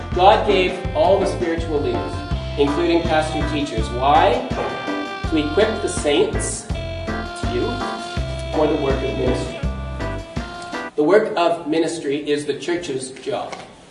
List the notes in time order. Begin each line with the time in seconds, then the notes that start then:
Already playing: D4
0.12 C2, kick, snare
0.31 G1, snare
0.48 G1 C4 D4 F4 A4 C5, snare
0.68 snare
0.85 F1, kick, mid tom
1.04 mid tom
1.20 A1 C4 D4 F4 A4 C5, mid tom
1.40 snare
1.53 E4
1.58 G1 F4, kick, floor tom
1.77 floor tom
1.93 C4 D4 F4 A4 C5, floor tom
2.13 D4 F4 C5, floor tom
2.31 C2 E4, kick, crash
2.67 B3 D4 E4 G4 B4, closed hi-hat
3.05 B1, kick, snare, closed hi-hat
3.23 muted clean electric guitar stroke, closed hi-hat
3.40 B1 B3 D4 E4 G4 B4, kick, closed hi-hat
3.60 closed hi-hat
3.77 C2 D4, kick, closed hi-hat
4.14 G1 B3 D4 E4 G4 B4, closed hi-hat
4.33 closed hi-hat
4.50 kick, snare, closed hi-hat
4.55 G4
4.69 closed hi-hat
4.87 B3 D4 E4 G4 B4, closed hi-hat
5.05 E4 G4, closed hi-hat
5.23 F1 F4, kick, closed hi-hat
5.60 A3 C4 E4 G4, closed hi-hat
5.97 G1, kick, snare, closed hi-hat
6.15 muted clean electric guitar stroke, closed hi-hat
6.33 A1 A3 C4 E4 G4, kick, closed hi-hat
6.52 closed hi-hat
6.69 F1, kick, closed hi-hat
6.74 E4
7.07 E1 A3 C4 E4 F4 G4, closed hi-hat
7.26 closed hi-hat
7.43 G1 F4, kick, snare, closed hi-hat
7.62 closed hi-hat
7.80 A3 C4 E4 G4, closed hi-hat
7.98 E4 G4, closed hi-hat
8.16 C2 E4, kick, closed hi-hat
8.53 B3 D4 E4 G4 B4, closed hi-hat
8.90 B1, kick, snare, closed hi-hat
9.08 muted clean electric guitar stroke, closed hi-hat
9.26 B1 B3 D4 E4 G4 B4, kick, closed hi-hat
9.45 closed hi-hat
9.58 C#4
9.63 C2 D4, kick, closed hi-hat
9.99 G1 B3 D4 E4 G4 B4, closed hi-hat
10.18 closed hi-hat
10.36 F4, kick, snare, closed hi-hat
10.54 closed hi-hat
10.72 B3 D4 E4 G4 B4, closed hi-hat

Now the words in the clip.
God gave all the spiritual leaders, including pastor teachers. Why? To equip the saints, to you, for the work of ministry. The work of ministry is the church's job.